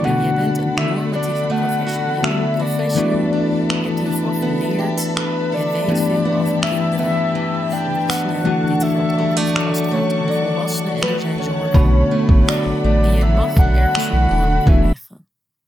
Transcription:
0.00 2.97 B2 medium
0.00 2.19 D3 medium
0.00 0.11 G3 medium
0.00 2.19 A3 soft
0.00 0.11 E4 medium
0.00 5.85 A4 medium
0.00 2.93 F#5 medium
0.00 14.93 A5 medium
0.00 2.93 B5 medium
0.00 0.37 C#6 medium
0.04 2.20 B3 medium
0.04 2.20 D4 medium
0.04 2.20 F#4 medium
0.04 0.77 F#5 loud
0.41 1.13 D4 medium
0.77 1.49 A3 medium
0.77 0.92 E5 loud
0.77 finger snap medium
1.13 2.23 D4 medium
1.13 1.53 D5 medium
1.50 3.69 A3 medium
1.50 2.26 F#5 loud
1.86 2.58 F#4 medium
2.22 2.96 D3 soft
2.22 2.95 A3 soft
2.22 2.96 B3 soft
2.22 3.32 D4 medium
2.22 2.96 D4 soft
2.22 2.97 F#4 medium
2.22 2.63 E5 medium
2.22 finger snap loud
2.59 3.04 F#4 medium
2.59 4.07 D5 medium
2.95 5.85 E3 medium
2.95 6.46 E3 medium
2.95 5.85 A3 medium
2.95 5.85 B3 medium
2.95 5.86 D4 medium
2.95 5.86 F#4 medium
2.95 8.41 E5 medium
2.95 8.41 B5 medium
3.33 4.05 D4 medium
3.69 4.42 B3 medium
3.69 finger snap loud
4.06 5.15 D4 medium
4.42 6.25 B3 medium
4.79 4.97 G4 medium
4.97 5.51 A4 medium
5.16 6.65 D4 medium
5.16 5.56 B4 medium
5.16 finger snap loud
5.52 5.96 A4 medium
5.52 6.63 D5 loud
5.88 8.52 G2 medium
5.88 8.41 E3 medium
5.88 8.41 A3 medium
5.88 8.42 B3 medium
5.88 8.42 D4 medium
5.88 8.42 G4 medium
6.25 6.97 B3 medium
6.62 7.34 E3 medium
6.62 6.97 E5 medium
6.62 finger snap loud
6.98 8.07 B3 medium
6.98 7.75 E5 loud
7.35 8.52 E3 medium
7.72 11.22 D4 medium
7.72 8.11 G5 medium
8.09 8.53 B3 medium
8.09 8.84 F#5 medium
8.09 finger snap loud
8.44 8.81 D3 medium
8.44 11.33 E3 medium
8.44 11.34 A3 medium
8.44 11.34 D4 medium
8.44 11.35 F#4 medium
8.44 11.71 A4 medium
8.44 14.63 F#5 medium
8.44 11.71 C#6 medium
8.81 11.74 D3 medium
8.81 9.39 E5 loud
9.18 9.36 G3 medium
9.36 9.90 A3 soft
9.36 9.95 D5 loud
9.55 10.27 F#3 medium
9.55 finger snap loud
9.91 11.01 A3 medium
9.91 10.31 C#5 medium
10.28 12.47 F#3 medium
10.28 11.02 D5 medium
11.01 12.11 A3 medium
11.01 11.17 B4 medium
11.01 finger snap loud
11.38 11.82 C#4 medium
11.38 12.51 C#5 loud
11.74 12.04 B1 loud
11.74 14.67 B2 medium
11.74 14.63 D3 medium
11.74 14.63 A3 medium
11.74 14.64 B3 medium
11.74 14.64 D4 medium
11.74 14.64 F#4 medium
11.74 14.93 A4 medium
11.74 14.93 B5 medium
11.74 13.97 B5 soft
11.74 kick medium
12.11 12.84 A3 medium
12.29 12.44 A1 loud
12.29 kick medium
12.48 13.20 F#3 medium
12.48 12.85 D5 loud
12.48 finger snap loud
12.66 12.73 A1 soft
12.84 13.42 A1 medium
12.84 13.94 A3 medium
12.84 13.24 D5 medium
13.21 14.67 F#3 medium
13.21 13.58 E5 loud
13.57 13.86 B1 medium
13.57 14.31 D4 medium
13.57 14.70 F#5 loud
13.57 kick medium
13.94 14.93 A3 medium
13.94 finger snap loud
14.13 14.27 B1 medium
14.31 14.60 D#1 medium
14.31 14.93 D4 medium
14.66 14.93 E1 loud
14.66 14.93 E3 medium
14.66 14.93 A3 medium
14.66 14.93 B3 medium
14.66 14.93 D4 medium
14.66 14.93 F#4 medium
14.66 14.93 E5 medium
14.66 14.93 E5 loud
14.66 kick loud

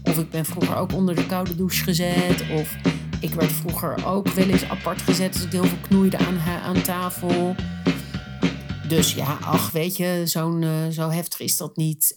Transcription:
0.00 0.35 C#2 medium
0.06 snare loud
0.06 closed hi-hat loud
0.33 closed hi-hat medium
0.48 0.60 A#1 medium
0.48 snare soft
0.61 0.85 G#1 medium
0.61 snare loud
0.61 closed hi-hat medium
0.90 1.13 C#3 medium
0.90 kick loud
0.90 closed hi-hat medium
1.17 1.52 A#1 loud
1.17 snare loud
1.17 closed hi-hat medium
1.46 kick medium
1.46 closed hi-hat medium
1.58 1.70 F1 medium
1.73 1.96 D#2 loud
2.01 2.13 D2 medium
2.17 snare loud
2.29 2.64 D#2 loud
2.29 kick loud
2.29 snare loud
2.29 crash loud
2.57 closed hi-hat medium
2.71 2.83 C#2 medium
2.84 3.19 D#2 loud
2.84 snare loud
2.84 closed hi-hat medium
3.13 kick loud
3.13 closed hi-hat medium
3.27 3.38 D#2 medium
3.27 closed hi-hat medium
3.41 3.63 D#3 medium
3.41 snare loud
3.41 closed hi-hat medium
3.68 3.91 A#1 loud
3.68 kick medium
3.68 closed hi-hat medium
3.96 4.08 C#2 medium
3.96 snare medium
4.24 4.35 B1 medium
4.24 snare medium
4.37 4.49 C2 medium
4.37 snare medium
4.52 4.87 C#2 medium
4.52 kick loud
4.52 snare loud
4.52 crash loud
4.80 ride medium
4.93 5.05 C#2 medium
4.93 snare soft
5.07 5.38 C#3 loud
5.07 snare loud
5.07 ride medium
5.36 5.59 G#1 medium
5.36 kick loud
5.36 ride medium
5.63 5.98 C#2 medium
5.63 snare loud
5.63 ride medium
5.92 kick medium
5.92 ride medium
6.04 6.16 C2 medium
6.18 6.47 C#2 medium
6.18 snare loud
6.18 ride medium
6.46 6.70 A1 medium
6.46 kick medium
6.46 ride medium
6.75 7.09 A#1 medium
6.75 kick loud
6.75 snare loud
6.75 ride medium
7.02 ride medium
7.16 7.28 A#1 loud
7.29 7.53 A#2 loud
7.29 snare loud
7.29 ride medium
7.58 7.81 F2 medium
7.58 kick loud
7.58 ride medium
7.85 8.20 C#2 medium
7.85 snare loud
7.85 ride medium
8.14 kick medium
8.14 ride medium
8.26 8.39 C2 loud
8.40 8.64 C#2 medium
8.40 snare loud
8.40 ride medium
8.69 8.93 G1 loud
8.69 kick medium
8.69 ride medium
8.84 ride soft
8.97 9.32 G#1 loud
8.97 kick loud
8.97 snare loud
8.97 ride medium
9.25 ride medium
9.39 9.51 G#1 medium
9.39 snare soft
9.53 9.70 G#2 loud
9.53 snare loud
9.53 ride medium

